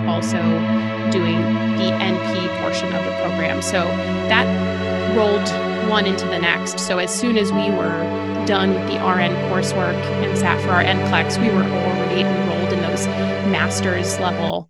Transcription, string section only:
0, 0, Header, 1, 2, 480
1, 0, Start_track
1, 0, Tempo, 1111111
1, 1087, Time_signature, 4, 2, 24, 8
1, 6264, End_track
2, 0, Start_track
2, 0, Title_t, "String section"
2, 0, Program_c, 0, 48
2, 0, Note_on_c, 0, 45, 83
2, 0, Note_on_c, 0, 57, 82
2, 0, Note_on_c, 0, 64, 71
2, 33, Note_on_c, 0, 76, 73
2, 35, Note_on_c, 0, 73, 73
2, 1083, Note_on_c, 0, 54, 72
2, 1086, Note_off_c, 0, 45, 0
2, 1090, Note_off_c, 0, 57, 0
2, 1591, Note_on_c, 0, 66, 82
2, 1846, Note_on_c, 0, 69, 72
2, 1856, Note_off_c, 0, 64, 0
2, 3005, Note_off_c, 0, 54, 0
2, 3005, Note_off_c, 0, 66, 0
2, 3009, Note_off_c, 0, 73, 0
2, 3012, Note_on_c, 0, 55, 86
2, 3186, Note_on_c, 0, 67, 73
2, 3334, Note_on_c, 0, 71, 68
2, 3597, Note_on_c, 0, 74, 68
2, 4544, Note_off_c, 0, 76, 0
2, 6264, Note_off_c, 0, 55, 0
2, 6264, Note_off_c, 0, 67, 0
2, 6264, Note_off_c, 0, 69, 0
2, 6264, Note_off_c, 0, 71, 0
2, 6264, Note_off_c, 0, 74, 0
2, 6264, End_track
0, 0, End_of_file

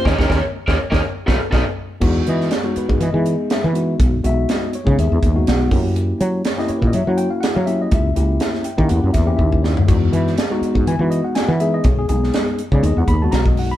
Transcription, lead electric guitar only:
0, 0, Header, 1, 2, 480
1, 0, Start_track
1, 0, Tempo, 491803
1, 53, Time_signature, 4, 2, 24, 8
1, 13440, End_track
2, 0, Start_track
2, 0, Title_t, "Lead electric guitar"
2, 0, Program_c, 0, 29
2, 63, Note_on_c, 0, 70, 77
2, 64, Note_on_c, 0, 73, 72
2, 69, Note_on_c, 0, 75, 82
2, 141, Note_off_c, 0, 73, 0
2, 143, Note_off_c, 0, 70, 0
2, 146, Note_off_c, 0, 75, 0
2, 196, Note_on_c, 0, 73, 75
2, 201, Note_on_c, 0, 70, 70
2, 205, Note_on_c, 0, 75, 64
2, 261, Note_off_c, 0, 73, 0
2, 265, Note_off_c, 0, 75, 0
2, 266, Note_off_c, 0, 70, 0
2, 285, Note_on_c, 0, 70, 83
2, 292, Note_on_c, 0, 75, 70
2, 296, Note_on_c, 0, 73, 83
2, 373, Note_off_c, 0, 70, 0
2, 374, Note_off_c, 0, 75, 0
2, 378, Note_off_c, 0, 73, 0
2, 661, Note_on_c, 0, 70, 78
2, 665, Note_on_c, 0, 73, 85
2, 673, Note_on_c, 0, 75, 74
2, 733, Note_off_c, 0, 70, 0
2, 736, Note_off_c, 0, 73, 0
2, 738, Note_off_c, 0, 75, 0
2, 890, Note_on_c, 0, 73, 72
2, 896, Note_on_c, 0, 70, 74
2, 897, Note_on_c, 0, 75, 76
2, 968, Note_off_c, 0, 73, 0
2, 968, Note_off_c, 0, 75, 0
2, 970, Note_off_c, 0, 70, 0
2, 1244, Note_on_c, 0, 71, 88
2, 1248, Note_on_c, 0, 69, 82
2, 1253, Note_on_c, 0, 75, 68
2, 1332, Note_off_c, 0, 71, 0
2, 1335, Note_off_c, 0, 75, 0
2, 1336, Note_off_c, 0, 69, 0
2, 1486, Note_on_c, 0, 69, 81
2, 1492, Note_on_c, 0, 71, 82
2, 1497, Note_on_c, 0, 75, 85
2, 1574, Note_off_c, 0, 69, 0
2, 1578, Note_off_c, 0, 71, 0
2, 1578, Note_off_c, 0, 75, 0
2, 13440, End_track
0, 0, End_of_file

